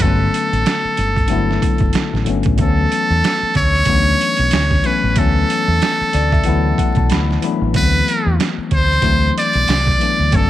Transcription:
0.00 fingered electric bass G1, tine electric piano D3 F#3 A3 B3 C#4, muted trumpet A4, kick, closed hi-hat
0.34 closed hi-hat
0.53 fingered electric bass A1, closed hi-hat
0.66 finger snap, snare, closed hi-hat
0.85 muted fingered electric bass stroke
0.97 fingered electric bass G1, closed hi-hat
1.17 kick, closed hi-hat
1.28 fingered electric bass G1, tine electric piano D3 F#3 A3 B3, closed hi-hat
1.32 tine electric piano E4
1.51 snare
1.62 kick, closed hi-hat
1.78 fingered electric bass F#1, kick, closed hi-hat
1.93 finger snap, snare, closed hi-hat
2.13 fingered electric bass A1, snare
2.25 fingered electric bass G1, tine electric piano D3 F#3 A3 B3, closed hi-hat
2.30 tine electric piano C#4
2.43 fingered electric bass A1, kick, closed hi-hat
2.57 fingered electric bass D2, tine electric piano E3 F#3 A3 B3, muted trumpet A4, kick, closed hi-hat
2.62 tine electric piano C#4
2.92 closed hi-hat
3.10 fingered electric bass E2
3.24 finger snap, snare, closed hi-hat
3.43 muted fingered electric bass stroke
3.55 fingered electric bass D2, muted trumpet C#5, kick, closed hi-hat
3.75 closed hi-hat
3.85 fingered electric bass D2, tine electric piano E3 F#3 A3 B3, kick, closed hi-hat
3.90 tine electric piano C#4
3.97 tine electric piano D4
4.21 closed hi-hat
4.37 fingered electric bass B1, closed hi-hat
4.51 fingered electric bass D2, finger snap, snare, closed hi-hat
4.71 kick, snare
4.82 tine electric piano E3 F#3 A3 B3, muted trumpet B4, closed hi-hat
4.87 tine electric piano C#4
5.03 fingered electric bass A1
5.15 fingered electric bass D2, tine electric piano E3 F#3 A3 B3, kick, closed hi-hat
5.19 tine electric piano C#4, muted trumpet A4
5.50 closed hi-hat
5.68 fingered electric bass E2
5.82 finger snap, snare, closed hi-hat
6.01 muted fingered electric bass stroke
6.13 fingered electric bass D2, tine electric piano D5, closed hi-hat
6.32 tine electric piano E5, kick, closed hi-hat
6.44 fingered electric bass D2, tine electric piano E3 F#3 A3 F#5, closed hi-hat
6.48 tine electric piano B3 E4
6.78 tine electric piano F#5, kick, closed hi-hat
6.95 fingered electric bass B1, tine electric piano A5, kick, closed hi-hat
7.10 fingered electric bass D2, tine electric piano B5, finger snap, snare, closed hi-hat
7.31 snare
7.41 tine electric piano E3 F#3 A3 B3 B5, closed hi-hat
7.46 tine electric piano D4
7.62 fingered electric bass A1
7.74 fingered electric bass D2, tine electric piano E3 F#3 A3 B3, muted trumpet B4, kick, closed hi-hat
7.78 tine electric piano C4
8.08 closed hi-hat
8.26 fingered electric bass E2
8.40 finger snap, snare, closed hi-hat
8.58 muted fingered electric bass stroke
8.71 fingered electric bass D2, muted trumpet C5, kick, closed hi-hat
8.92 closed hi-hat
9.02 fingered electric bass D2, tine electric piano E3 F#3 A3 D4, kick, closed hi-hat
9.06 tine electric piano C4
9.38 muted trumpet D5, closed hi-hat
9.53 fingered electric bass B1, closed hi-hat
9.68 fingered electric bass C2, finger snap, snare, closed hi-hat
9.87 kick, snare
9.98 tine electric piano E3 F#3 A3 B3, closed hi-hat
10.03 tine electric piano D4
10.19 fingered electric bass D2
10.31 fingered electric bass G1, tine electric piano D3 F#3 A3 B3, kick, closed hi-hat
10.35 tine electric piano C#4, muted trumpet A4

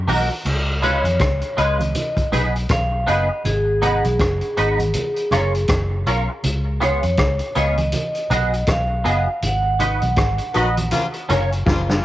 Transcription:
0.07 fingered electric bass B1, clean electric guitar A#3 D#4 F#4 A#4, open hi-hat, high conga
0.29 muted clean electric guitar stroke
0.45 fingered electric bass C#2, crash, low conga
0.82 clean electric guitar G#3 C#4 F4 B4, vibraphone C#5, closed hi-hat, low conga
1.04 fingered electric bass F2, closed hi-hat, high conga
1.19 fingered electric bass C#2, kick, cross-stick, closed hi-hat
1.41 closed hi-hat
1.57 fingered electric bass C#2, clean electric guitar G#3 C#4 F4 B4, vibraphone D#5, closed hi-hat
1.79 closed hi-hat, high conga
1.95 closed hi-hat, high conga, low conga
2.17 kick, closed hi-hat
2.32 fingered electric bass B1, clean electric guitar B3 D#4 G#4 B4, closed hi-hat, low conga
2.56 closed hi-hat
2.69 fingered electric bass B1, vibraphone F5, kick, cross-stick, closed hi-hat, high conga
3.07 fingered electric bass F#1, clean electric guitar B3 D#4 G#4 B4, vibraphone D#5, closed hi-hat
3.45 fingered electric bass G#1, vibraphone G#4, closed hi-hat, low conga
3.82 clean electric guitar B3 D#4 F#4 B4, closed hi-hat, low conga
4.04 fingered electric bass B1, closed hi-hat, high conga
4.19 fingered electric bass F#1, kick, cross-stick, closed hi-hat
4.41 closed hi-hat
4.57 fingered electric bass G#1, clean electric guitar B3 D#4 F#4 B4, closed hi-hat
4.79 closed hi-hat, high conga
4.94 closed hi-hat, high conga, low conga
5.16 closed hi-hat
5.31 fingered electric bass F#1, clean electric guitar C#4 F4 A#4 C#5, cross-stick, closed hi-hat, low conga
5.55 closed hi-hat
5.68 fingered electric bass F#1, kick, cross-stick, closed hi-hat, high conga
6.07 fingered electric bass B1, clean electric guitar C#4 F4 A#4 C#5, closed hi-hat
6.29 muted clean electric guitar stroke
6.44 fingered electric bass C#2, closed hi-hat, low conga
6.81 clean electric guitar B3 F4 G#4 C#5, vibraphone C#5, closed hi-hat, low conga
7.03 fingered electric bass F2, closed hi-hat, high conga
7.17 fingered electric bass C#2, kick, cross-stick, closed hi-hat
7.39 closed hi-hat
7.55 fingered electric bass C#2, clean electric guitar B3 F4 G#4 C#5, vibraphone D#5, closed hi-hat
7.78 closed hi-hat, high conga
7.92 closed hi-hat, high conga, low conga
8.15 closed hi-hat
8.30 fingered electric bass B1, clean electric guitar B3 F#4 G#4 D#5, closed hi-hat, low conga
8.53 closed hi-hat
8.67 fingered electric bass B1, vibraphone F5, kick, cross-stick, closed hi-hat, high conga
9.04 fingered electric bass F#1, clean electric guitar B3 F#4 G#4 D#5, closed hi-hat
9.42 fingered electric bass G#1, vibraphone F#5, closed hi-hat, low conga
9.79 clean electric guitar D#4 F#4 B4 D#5, closed hi-hat, low conga
10.02 fingered electric bass B1, closed hi-hat, high conga
10.16 fingered electric bass G#1, kick, cross-stick, closed hi-hat, high conga
10.38 closed hi-hat
10.54 fingered electric bass A#1, horn section D#3 F#3 B3 F#4, clean electric guitar D#4 F#4 B4 D#5, closed hi-hat
10.77 closed hi-hat, high conga
10.91 horn section C#3 F3 A#3 F4, closed hi-hat, high conga, low conga
11.13 closed hi-hat
11.29 fingered electric bass F#1, clean electric guitar C#4 F4 A#4 C#5, cross-stick, closed hi-hat, low conga
11.52 closed hi-hat
11.66 fingered electric bass F#1, horn section C#3 F3 A#3 F4, kick, snare, high conga
11.89 snare

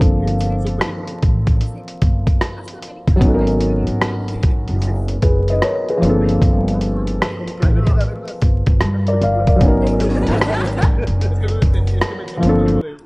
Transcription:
Already playing: felt piano F3 A#3 C4 D4 A4
0.01 upright bass G1, kick, closed hi-hat
0.27 closed hi-hat
0.41 closed hi-hat
0.67 closed hi-hat
0.81 cross-stick, closed hi-hat
1.08 closed hi-hat
1.23 upright bass A1, kick, closed hi-hat
1.47 kick, closed hi-hat
1.61 closed hi-hat
1.88 closed hi-hat
2.02 upright bass G1, kick, closed hi-hat
2.27 kick, closed hi-hat
2.41 cross-stick, closed hi-hat
2.68 closed hi-hat
2.82 closed hi-hat
3.08 upright bass G1, kick, closed hi-hat
3.16 felt piano F#3 B3
3.21 upright bass G#1, felt piano C#4 D#4, kick, closed hi-hat
3.28 felt piano A4
3.35 felt piano A#4
3.47 closed hi-hat
3.61 closed hi-hat
3.87 upright bass G#1, closed hi-hat
4.01 cross-stick, closed hi-hat
4.28 closed hi-hat
4.42 kick, closed hi-hat
4.67 upright bass F#1, closed hi-hat
4.81 closed hi-hat
5.08 closed hi-hat
5.22 upright bass F#1, felt piano G#4 B4, kick, closed hi-hat
5.48 felt piano B4 D#5, closed hi-hat
5.62 felt piano A#4 C#5, cross-stick, closed hi-hat
5.89 felt piano G#4 B4, closed hi-hat
5.98 felt piano F3 A#3
6.02 upright bass G1, felt piano C4, closed hi-hat
6.06 felt piano D4 A4
6.29 closed hi-hat
6.42 upright bass G1, kick, closed hi-hat
6.68 closed hi-hat
6.81 closed hi-hat
7.07 closed hi-hat
7.22 cross-stick, closed hi-hat
7.47 closed hi-hat
7.62 upright bass A1, kick, closed hi-hat
7.87 kick, closed hi-hat
8.01 closed hi-hat
8.28 closed hi-hat
8.41 upright bass G1, kick, closed hi-hat
8.66 upright bass G1, kick, closed hi-hat
8.81 upright bass G2, cross-stick, closed hi-hat
9.07 felt piano A#4 D5, closed hi-hat
9.22 upright bass G1, felt piano D5 F5, closed hi-hat
9.47 felt piano A#4 D5, kick, closed hi-hat
9.56 felt piano F#3 B3
9.61 upright bass G#1, felt piano C#4, kick, closed hi-hat
9.65 felt piano D#4 A#4
9.87 closed hi-hat
10.00 closed hi-hat
10.27 upright bass G#1, closed hi-hat
10.41 cross-stick, closed hi-hat
10.68 closed hi-hat
10.82 kick, closed hi-hat
11.07 upright bass F#1, closed hi-hat
11.21 closed hi-hat
11.48 closed hi-hat
11.62 upright bass F#1, kick, closed hi-hat
11.87 closed hi-hat
12.02 cross-stick, closed hi-hat
12.28 closed hi-hat
12.37 felt piano F3 A#3
12.42 upright bass G1, felt piano C4 D4, closed hi-hat
12.49 felt piano A4
12.68 closed hi-hat

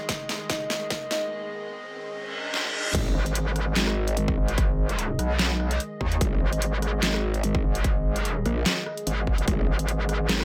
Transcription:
Already playing: ambient pad D#3 G#3 G#4 D#5, grand piano D#4 D#5, riser
0.09 kick, snare, closed hi-hat
0.29 snare, closed hi-hat
0.50 grand piano D#4 D#5, kick, snare, closed hi-hat
0.70 snare, closed hi-hat
0.90 kick, snare, closed hi-hat
1.11 grand piano D#4 D#5, snare, closed hi-hat
2.13 reverse cymbal
2.54 snare
2.65 high tom
2.74 mid tom
2.85 mid tom
2.94 wobble bass G#1, ambient pad D#3 G#3 G#4 D#5, kick, closed hi-hat, crash
3.15 wobble bass G#1
3.26 closed hi-hat
3.35 closed hi-hat
3.56 cross-stick, closed hi-hat
3.76 wobble bass G#1, snare, clap, closed hi-hat
3.87 cross-stick
4.08 closed hi-hat
4.17 closed hi-hat
4.28 kick
4.38 wobble bass G#1
4.48 closed hi-hat
4.58 kick, closed hi-hat
4.89 closed hi-hat
4.99 closed hi-hat
5.19 wobble bass B1, cross-stick, closed hi-hat
5.39 snare, clap, closed hi-hat
5.60 cross-stick
5.71 closed hi-hat
5.80 closed hi-hat
6.01 wobble bass D#2, kick
6.12 closed hi-hat
6.21 wobble bass G#1, kick, closed hi-hat
6.41 wobble bass G#1
6.53 closed hi-hat
6.62 closed hi-hat
6.82 cross-stick, closed hi-hat
7.03 wobble bass G#1, snare, clap, closed hi-hat
7.14 cross-stick
7.34 closed hi-hat
7.44 closed hi-hat
7.55 kick
7.64 wobble bass G#1
7.75 closed hi-hat
7.84 kick, closed hi-hat
8.16 closed hi-hat
8.25 closed hi-hat
8.46 wobble bass A#1, cross-stick, closed hi-hat
8.66 snare, clap, closed hi-hat
8.86 cross-stick
8.97 closed hi-hat
9.07 wobble bass G#1, closed hi-hat
9.27 kick
9.38 wobble bass G#1, closed hi-hat
9.48 wobble bass G#1, ambient pad B4, kick, closed hi-hat
9.68 wobble bass G#1
9.79 closed hi-hat
9.88 closed hi-hat
10.09 cross-stick, closed hi-hat
10.29 wobble bass G#1, snare, clap, closed hi-hat
10.40 cross-stick

